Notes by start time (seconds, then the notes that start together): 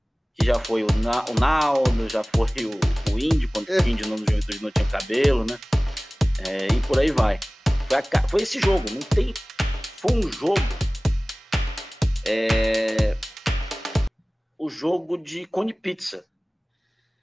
0.40 kick, closed hi-hat, ride
0.54 closed hi-hat
0.65 open hi-hat, ride
0.89 kick, snare, closed hi-hat, ride
1.03 closed hi-hat
1.13 open hi-hat, ride
1.27 snare, closed hi-hat
1.37 kick, closed hi-hat, ride
1.61 open hi-hat, ride
1.75 ride
1.85 kick, snare, closed hi-hat, ride
1.99 snare
2.10 open hi-hat, ride
2.24 closed hi-hat
2.34 kick, closed hi-hat, ride
2.48 closed hi-hat, ride
2.58 open hi-hat, ride
2.72 ride
2.82 kick, snare, closed hi-hat, ride
2.96 snare, closed hi-hat
3.06 kick, open hi-hat, ride
3.21 closed hi-hat
3.31 kick, closed hi-hat, ride
3.55 open hi-hat, ride
3.79 kick, snare, closed hi-hat, ride
3.93 snare
4.03 snare, open hi-hat, ride
4.17 closed hi-hat
4.27 kick, closed hi-hat, ride
4.41 closed hi-hat
4.52 open hi-hat, ride
4.76 kick, snare, closed hi-hat, ride
4.90 closed hi-hat
5.00 open hi-hat, ride
5.14 snare, closed hi-hat
5.24 kick, closed hi-hat, ride
5.48 open hi-hat, ride
5.62 ride
5.73 kick, snare, closed hi-hat, ride
5.87 snare
5.97 open hi-hat, ride
6.11 closed hi-hat
6.21 kick, closed hi-hat, ride
6.35 closed hi-hat, ride
6.45 open hi-hat, ride
6.59 ride
6.69 kick, snare, closed hi-hat, ride
6.83 snare, closed hi-hat
6.94 kick, open hi-hat, ride
7.08 closed hi-hat
7.18 kick, closed hi-hat, ride
7.42 open hi-hat, ride
7.66 kick, snare, closed hi-hat, ride
7.80 snare
7.90 snare, open hi-hat, ride
8.04 closed hi-hat
8.15 kick, closed hi-hat, ride
8.29 closed hi-hat
8.39 open hi-hat, ride
8.63 kick, snare, clap, closed hi-hat, ride
8.77 closed hi-hat
8.87 open hi-hat, ride
9.01 snare, closed hi-hat
9.11 kick, closed hi-hat, ride
9.36 open hi-hat, ride
9.50 ride
9.60 kick, snare, clap, closed hi-hat, ride
9.74 snare
9.84 open hi-hat, ride
9.98 closed hi-hat
10.08 kick, closed hi-hat, ride
10.22 closed hi-hat, ride
10.32 open hi-hat, ride
10.46 ride
10.56 kick, snare, clap, closed hi-hat, ride
10.71 snare, closed hi-hat
10.81 kick, open hi-hat, ride
10.95 closed hi-hat
11.05 kick, closed hi-hat, ride
11.29 open hi-hat, ride
11.53 kick, snare, clap, closed hi-hat, ride
11.67 snare
11.78 snare, open hi-hat, ride
11.92 closed hi-hat
12.02 kick, closed hi-hat, ride
12.16 closed hi-hat
12.26 open hi-hat, ride
12.50 kick, snare, clap, closed hi-hat, ride
12.64 closed hi-hat
12.74 open hi-hat, ride
12.88 snare, closed hi-hat
12.99 kick, closed hi-hat, ride
13.23 open hi-hat, ride
13.37 ride
13.47 kick, snare, clap, closed hi-hat, ride
13.61 snare
13.71 snare, open hi-hat, ride
13.85 snare, closed hi-hat, ride
13.95 kick, snare, closed hi-hat, ride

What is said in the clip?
que já foi o, Na, o Naldo, já foi o, o Índio, quando o Índio no Juventude não tinha cabelo, né? É, e por aí vai. Foi, a, foi, esse jogo, não tem. Foi um jogo. É, o jogo de Cone Pizza.